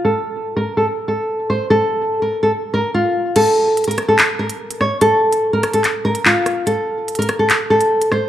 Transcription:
0, 0, Header, 1, 3, 480
1, 0, Start_track
1, 0, Tempo, 413793
1, 56, Time_signature, 4, 2, 24, 8
1, 9608, End_track
2, 0, Start_track
2, 0, Title_t, "Nylon-string guitar"
2, 0, Program_c, 0, 24
2, 53, Note_on_c, 0, 69, 91
2, 618, Note_off_c, 0, 69, 0
2, 656, Note_on_c, 0, 70, 83
2, 838, Note_off_c, 0, 70, 0
2, 894, Note_on_c, 0, 69, 76
2, 986, Note_off_c, 0, 69, 0
2, 1253, Note_on_c, 0, 69, 74
2, 1705, Note_off_c, 0, 69, 0
2, 1737, Note_on_c, 0, 72, 81
2, 1918, Note_off_c, 0, 72, 0
2, 1975, Note_on_c, 0, 69, 115
2, 2539, Note_off_c, 0, 69, 0
2, 2575, Note_on_c, 0, 70, 71
2, 2757, Note_off_c, 0, 70, 0
2, 2816, Note_on_c, 0, 69, 78
2, 2907, Note_off_c, 0, 69, 0
2, 3174, Note_on_c, 0, 70, 84
2, 3357, Note_off_c, 0, 70, 0
2, 3415, Note_on_c, 0, 65, 86
2, 3867, Note_off_c, 0, 65, 0
2, 3897, Note_on_c, 0, 69, 99
2, 4460, Note_off_c, 0, 69, 0
2, 4495, Note_on_c, 0, 70, 86
2, 4677, Note_off_c, 0, 70, 0
2, 4738, Note_on_c, 0, 69, 85
2, 4828, Note_off_c, 0, 69, 0
2, 5094, Note_on_c, 0, 70, 78
2, 5546, Note_off_c, 0, 70, 0
2, 5577, Note_on_c, 0, 73, 84
2, 5758, Note_off_c, 0, 73, 0
2, 5817, Note_on_c, 0, 69, 114
2, 6380, Note_off_c, 0, 69, 0
2, 6417, Note_on_c, 0, 70, 78
2, 6598, Note_off_c, 0, 70, 0
2, 6657, Note_on_c, 0, 69, 77
2, 6748, Note_off_c, 0, 69, 0
2, 7016, Note_on_c, 0, 70, 86
2, 7198, Note_off_c, 0, 70, 0
2, 7259, Note_on_c, 0, 65, 92
2, 7708, Note_off_c, 0, 65, 0
2, 7733, Note_on_c, 0, 69, 92
2, 8298, Note_off_c, 0, 69, 0
2, 8337, Note_on_c, 0, 70, 88
2, 8518, Note_off_c, 0, 70, 0
2, 8575, Note_on_c, 0, 69, 78
2, 8666, Note_off_c, 0, 69, 0
2, 8935, Note_on_c, 0, 69, 77
2, 9386, Note_off_c, 0, 69, 0
2, 9420, Note_on_c, 0, 72, 81
2, 9601, Note_off_c, 0, 72, 0
2, 9608, End_track
3, 0, Start_track
3, 0, Title_t, "Drums"
3, 3895, Note_on_c, 9, 42, 84
3, 3895, Note_on_c, 9, 49, 92
3, 4011, Note_off_c, 9, 42, 0
3, 4011, Note_off_c, 9, 49, 0
3, 4376, Note_on_c, 9, 42, 64
3, 4456, Note_off_c, 9, 42, 0
3, 4456, Note_on_c, 9, 42, 66
3, 4536, Note_off_c, 9, 42, 0
3, 4536, Note_on_c, 9, 42, 68
3, 4614, Note_off_c, 9, 42, 0
3, 4614, Note_on_c, 9, 42, 73
3, 4617, Note_on_c, 9, 37, 94
3, 4730, Note_off_c, 9, 42, 0
3, 4733, Note_off_c, 9, 37, 0
3, 4856, Note_on_c, 9, 39, 118
3, 4856, Note_on_c, 9, 42, 83
3, 4972, Note_off_c, 9, 39, 0
3, 4972, Note_off_c, 9, 42, 0
3, 5214, Note_on_c, 9, 42, 70
3, 5330, Note_off_c, 9, 42, 0
3, 5458, Note_on_c, 9, 42, 76
3, 5574, Note_off_c, 9, 42, 0
3, 5576, Note_on_c, 9, 37, 88
3, 5692, Note_off_c, 9, 37, 0
3, 5815, Note_on_c, 9, 42, 86
3, 5931, Note_off_c, 9, 42, 0
3, 6177, Note_on_c, 9, 42, 79
3, 6293, Note_off_c, 9, 42, 0
3, 6534, Note_on_c, 9, 42, 68
3, 6536, Note_on_c, 9, 37, 97
3, 6650, Note_off_c, 9, 42, 0
3, 6652, Note_off_c, 9, 37, 0
3, 6652, Note_on_c, 9, 42, 81
3, 6768, Note_off_c, 9, 42, 0
3, 6775, Note_on_c, 9, 39, 69
3, 6776, Note_on_c, 9, 42, 83
3, 6891, Note_off_c, 9, 39, 0
3, 6892, Note_off_c, 9, 42, 0
3, 7133, Note_on_c, 9, 42, 69
3, 7249, Note_off_c, 9, 42, 0
3, 7255, Note_on_c, 9, 39, 111
3, 7371, Note_off_c, 9, 39, 0
3, 7495, Note_on_c, 9, 37, 88
3, 7496, Note_on_c, 9, 42, 80
3, 7611, Note_off_c, 9, 37, 0
3, 7612, Note_off_c, 9, 42, 0
3, 7736, Note_on_c, 9, 42, 80
3, 7852, Note_off_c, 9, 42, 0
3, 8215, Note_on_c, 9, 42, 68
3, 8295, Note_off_c, 9, 42, 0
3, 8295, Note_on_c, 9, 42, 66
3, 8375, Note_off_c, 9, 42, 0
3, 8375, Note_on_c, 9, 42, 67
3, 8454, Note_off_c, 9, 42, 0
3, 8454, Note_on_c, 9, 42, 73
3, 8457, Note_on_c, 9, 37, 96
3, 8570, Note_off_c, 9, 42, 0
3, 8573, Note_off_c, 9, 37, 0
3, 8695, Note_on_c, 9, 39, 117
3, 8696, Note_on_c, 9, 42, 81
3, 8811, Note_off_c, 9, 39, 0
3, 8812, Note_off_c, 9, 42, 0
3, 9055, Note_on_c, 9, 42, 71
3, 9171, Note_off_c, 9, 42, 0
3, 9298, Note_on_c, 9, 42, 74
3, 9414, Note_off_c, 9, 42, 0
3, 9415, Note_on_c, 9, 37, 86
3, 9531, Note_off_c, 9, 37, 0
3, 9608, End_track
0, 0, End_of_file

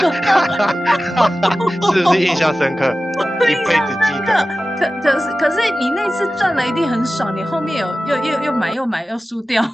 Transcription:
0, 0, Header, 1, 3, 480
1, 0, Start_track
1, 0, Tempo, 853485
1, 605, Time_signature, 12, 3, 24, 8
1, 1569, Tempo, 903614
1, 2529, Tempo, 961538
1, 3009, Tempo, 1030928
1, 4487, End_track
2, 0, Start_track
2, 0, Title_t, "Oboe"
2, 0, Program_c, 0, 68
2, 0, Note_on_c, 0, 77, 74
2, 1178, Note_off_c, 0, 77, 0
2, 1326, Note_on_c, 0, 79, 72
2, 2770, Note_on_c, 0, 77, 59
2, 2778, Note_off_c, 0, 79, 0
2, 3487, Note_off_c, 0, 77, 0
2, 3492, Note_on_c, 0, 76, 49
2, 4487, Note_off_c, 0, 76, 0
2, 4487, End_track
3, 0, Start_track
3, 0, Title_t, "Grand piano"
3, 0, Program_c, 1, 0
3, 0, Control_c, 1, 64, 127
3, 0, Note_on_c, 1, 34, 49
3, 0, Note_on_c, 1, 53, 35
3, 0, Note_on_c, 1, 60, 42
3, 0, Note_on_c, 1, 62, 41
3, 0, Note_on_c, 1, 72, 52
3, 0, Note_on_c, 1, 84, 72
3, 126, Note_off_c, 1, 60, 0
3, 126, Note_on_c, 1, 60, 40
3, 271, Note_off_c, 1, 62, 0
3, 344, Note_off_c, 1, 72, 0
3, 364, Note_off_c, 1, 84, 0
3, 366, Note_off_c, 1, 53, 0
3, 366, Note_on_c, 1, 53, 35
3, 509, Note_off_c, 1, 60, 0
3, 584, Note_off_c, 1, 34, 0
3, 605, Note_off_c, 1, 53, 0
3, 605, Note_on_c, 1, 41, 48
3, 614, Control_c, 1, 64, 0
3, 690, Control_c, 1, 64, 127
3, 845, Note_on_c, 1, 55, 35
3, 1084, Note_on_c, 1, 60, 35
3, 1227, Note_off_c, 1, 55, 0
3, 1321, Note_on_c, 1, 81, 66
3, 1324, Note_on_c, 1, 69, 50
3, 1325, Note_on_c, 1, 64, 39
3, 1472, Note_off_c, 1, 60, 0
3, 1572, Note_on_c, 1, 60, 39
3, 1710, Note_off_c, 1, 64, 0
3, 1782, Note_off_c, 1, 69, 0
3, 1797, Note_on_c, 1, 88, 72
3, 1802, Note_off_c, 1, 81, 0
3, 1803, Note_on_c, 1, 55, 35
3, 1807, Note_on_c, 1, 76, 53
3, 1945, Note_off_c, 1, 60, 0
3, 2017, Note_off_c, 1, 41, 0
3, 2023, Note_off_c, 1, 76, 0
3, 2031, Note_on_c, 1, 86, 77
3, 2035, Note_off_c, 1, 88, 0
3, 2035, Note_on_c, 1, 43, 44
3, 2038, Note_off_c, 1, 55, 0
3, 2038, Note_on_c, 1, 74, 55
3, 2046, Control_c, 1, 64, 0
3, 2145, Control_c, 1, 64, 127
3, 2262, Note_off_c, 1, 74, 0
3, 2275, Note_off_c, 1, 86, 0
3, 2276, Note_on_c, 1, 89, 68
3, 2282, Note_on_c, 1, 77, 52
3, 2283, Note_on_c, 1, 55, 33
3, 2513, Note_off_c, 1, 77, 0
3, 2522, Note_on_c, 1, 88, 64
3, 2527, Note_off_c, 1, 89, 0
3, 2527, Note_on_c, 1, 59, 36
3, 2528, Note_on_c, 1, 76, 47
3, 2674, Note_off_c, 1, 55, 0
3, 2750, Note_off_c, 1, 76, 0
3, 2760, Note_on_c, 1, 86, 64
3, 2763, Note_on_c, 1, 62, 35
3, 2764, Note_off_c, 1, 88, 0
3, 2765, Note_on_c, 1, 74, 49
3, 2911, Note_off_c, 1, 59, 0
3, 3011, Note_on_c, 1, 59, 32
3, 3146, Note_off_c, 1, 62, 0
3, 3223, Note_off_c, 1, 74, 0
3, 3235, Note_on_c, 1, 83, 57
3, 3238, Note_on_c, 1, 55, 31
3, 3239, Note_off_c, 1, 86, 0
3, 3241, Note_on_c, 1, 71, 39
3, 3388, Note_off_c, 1, 59, 0
3, 3466, Note_off_c, 1, 43, 0
3, 3468, Note_off_c, 1, 71, 0
3, 3473, Note_off_c, 1, 83, 0
3, 3480, Note_on_c, 1, 83, 64
3, 3484, Note_off_c, 1, 55, 0
3, 3484, Note_on_c, 1, 71, 46
3, 3485, Note_on_c, 1, 33, 41
3, 3496, Control_c, 1, 64, 0
3, 3592, Control_c, 1, 64, 127
3, 3726, Note_on_c, 1, 55, 27
3, 3961, Note_on_c, 1, 57, 27
3, 4109, Note_off_c, 1, 55, 0
3, 4188, Note_off_c, 1, 71, 0
3, 4195, Note_on_c, 1, 81, 46
3, 4202, Note_on_c, 1, 60, 32
3, 4202, Note_on_c, 1, 69, 33
3, 4204, Note_off_c, 1, 83, 0
3, 4349, Note_off_c, 1, 57, 0
3, 4446, Note_on_c, 1, 57, 28
3, 4487, Note_off_c, 1, 33, 0
3, 4487, Note_off_c, 1, 57, 0
3, 4487, Note_off_c, 1, 60, 0
3, 4487, Note_off_c, 1, 69, 0
3, 4487, Note_off_c, 1, 81, 0
3, 4487, End_track
0, 0, End_of_file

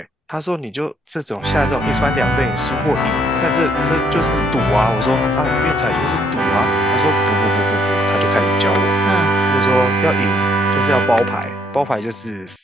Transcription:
0, 0, Header, 1, 2, 480
1, 0, Start_track
1, 0, Key_signature, 1, "major"
1, 0, Tempo, 752823
1, 909, Time_signature, 3, 2, 24, 8
1, 1875, Tempo, 804290
1, 2835, Tempo, 869565
1, 3315, Tempo, 930233
1, 3795, Tempo, 960000
1, 6899, End_track
2, 0, Start_track
2, 0, Title_t, "Pipe organ"
2, 0, Program_c, 0, 19
2, 903, Note_on_c, 0, 31, 55
2, 907, Note_on_c, 0, 79, 56
2, 908, Note_on_c, 0, 59, 56
2, 909, Note_on_c, 0, 62, 55
2, 910, Note_on_c, 0, 43, 55
2, 1053, Note_off_c, 0, 31, 0
2, 1056, Note_off_c, 0, 79, 0
2, 1057, Note_off_c, 0, 59, 0
2, 1058, Note_off_c, 0, 43, 0
2, 1136, Note_off_c, 0, 62, 0
2, 1145, Note_on_c, 0, 45, 54
2, 1148, Note_on_c, 0, 33, 53
2, 1148, Note_on_c, 0, 62, 56
2, 1148, Note_on_c, 0, 78, 55
2, 1251, Note_off_c, 0, 62, 0
2, 1272, Note_on_c, 0, 60, 53
2, 1295, Note_off_c, 0, 45, 0
2, 1297, Note_off_c, 0, 33, 0
2, 1374, Note_off_c, 0, 60, 0
2, 1390, Note_on_c, 0, 59, 54
2, 1391, Note_on_c, 0, 47, 52
2, 1392, Note_on_c, 0, 35, 53
2, 1540, Note_off_c, 0, 59, 0
2, 1541, Note_off_c, 0, 35, 0
2, 1541, Note_off_c, 0, 47, 0
2, 1634, Note_on_c, 0, 38, 50
2, 1634, Note_on_c, 0, 50, 55
2, 1634, Note_on_c, 0, 57, 51
2, 1738, Note_off_c, 0, 57, 0
2, 1753, Note_on_c, 0, 55, 52
2, 1774, Note_off_c, 0, 78, 0
2, 1785, Note_off_c, 0, 38, 0
2, 1785, Note_off_c, 0, 50, 0
2, 1859, Note_off_c, 0, 55, 0
2, 1871, Note_on_c, 0, 36, 59
2, 1872, Note_on_c, 0, 57, 59
2, 1874, Note_on_c, 0, 64, 56
2, 1875, Note_on_c, 0, 48, 57
2, 1875, Note_on_c, 0, 76, 58
2, 2017, Note_off_c, 0, 57, 0
2, 2109, Note_on_c, 0, 59, 55
2, 2210, Note_off_c, 0, 59, 0
2, 2233, Note_on_c, 0, 60, 56
2, 2276, Note_off_c, 0, 36, 0
2, 2278, Note_off_c, 0, 64, 0
2, 2278, Note_off_c, 0, 76, 0
2, 2279, Note_off_c, 0, 48, 0
2, 2332, Note_off_c, 0, 60, 0
2, 2350, Note_on_c, 0, 50, 63
2, 2350, Note_on_c, 0, 74, 66
2, 2351, Note_on_c, 0, 59, 62
2, 2352, Note_on_c, 0, 67, 64
2, 2353, Note_on_c, 0, 38, 62
2, 2498, Note_off_c, 0, 50, 0
2, 2499, Note_off_c, 0, 59, 0
2, 2500, Note_off_c, 0, 38, 0
2, 2592, Note_on_c, 0, 33, 61
2, 2592, Note_on_c, 0, 60, 66
2, 2593, Note_on_c, 0, 45, 63
2, 2696, Note_off_c, 0, 60, 0
2, 2725, Note_on_c, 0, 62, 59
2, 2745, Note_off_c, 0, 33, 0
2, 2745, Note_off_c, 0, 45, 0
2, 2771, Note_off_c, 0, 67, 0
2, 2826, Note_off_c, 0, 62, 0
2, 2838, Note_on_c, 0, 69, 64
2, 2840, Note_on_c, 0, 47, 63
2, 2841, Note_on_c, 0, 64, 66
2, 2844, Note_on_c, 0, 35, 60
2, 2984, Note_off_c, 0, 69, 0
2, 2986, Note_off_c, 0, 47, 0
2, 2986, Note_off_c, 0, 64, 0
2, 2989, Note_off_c, 0, 35, 0
2, 3075, Note_on_c, 0, 36, 60
2, 3076, Note_on_c, 0, 48, 60
2, 3080, Note_on_c, 0, 67, 62
2, 3081, Note_on_c, 0, 62, 65
2, 3181, Note_off_c, 0, 62, 0
2, 3188, Note_off_c, 0, 74, 0
2, 3199, Note_on_c, 0, 60, 62
2, 3225, Note_off_c, 0, 36, 0
2, 3226, Note_off_c, 0, 48, 0
2, 3229, Note_off_c, 0, 67, 0
2, 3302, Note_off_c, 0, 60, 0
2, 3321, Note_on_c, 0, 38, 70
2, 3321, Note_on_c, 0, 50, 64
2, 3322, Note_on_c, 0, 59, 66
2, 3323, Note_on_c, 0, 78, 71
2, 3324, Note_on_c, 0, 66, 66
2, 3465, Note_off_c, 0, 38, 0
2, 3466, Note_off_c, 0, 50, 0
2, 3466, Note_off_c, 0, 59, 0
2, 3467, Note_off_c, 0, 78, 0
2, 3555, Note_on_c, 0, 40, 56
2, 3555, Note_on_c, 0, 57, 58
2, 3555, Note_on_c, 0, 81, 58
2, 3557, Note_on_c, 0, 52, 60
2, 3658, Note_off_c, 0, 57, 0
2, 3681, Note_on_c, 0, 60, 58
2, 3705, Note_off_c, 0, 40, 0
2, 3705, Note_off_c, 0, 81, 0
2, 3707, Note_off_c, 0, 52, 0
2, 3734, Note_off_c, 0, 66, 0
2, 3783, Note_off_c, 0, 60, 0
2, 3800, Note_on_c, 0, 43, 58
2, 3801, Note_on_c, 0, 55, 54
2, 3801, Note_on_c, 0, 59, 53
2, 3801, Note_on_c, 0, 67, 54
2, 3802, Note_on_c, 0, 79, 54
2, 3816, Note_on_c, 0, 62, 46
2, 3817, Note_on_c, 0, 71, 49
2, 6126, Note_off_c, 0, 43, 0
2, 6126, Note_off_c, 0, 55, 0
2, 6126, Note_off_c, 0, 59, 0
2, 6126, Note_off_c, 0, 67, 0
2, 6127, Note_off_c, 0, 79, 0
2, 6141, Note_off_c, 0, 62, 0
2, 6142, Note_off_c, 0, 71, 0
2, 6899, End_track
0, 0, End_of_file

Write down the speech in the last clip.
嗯他说：“你就这种下这种一翻两瞪眼输或赢，那这这就是赌啊！”我说：“啊，运彩就是赌啊！”他说：“不不不不不，他就开始教我。”嗯，他就说要赢就是要包牌，包牌就是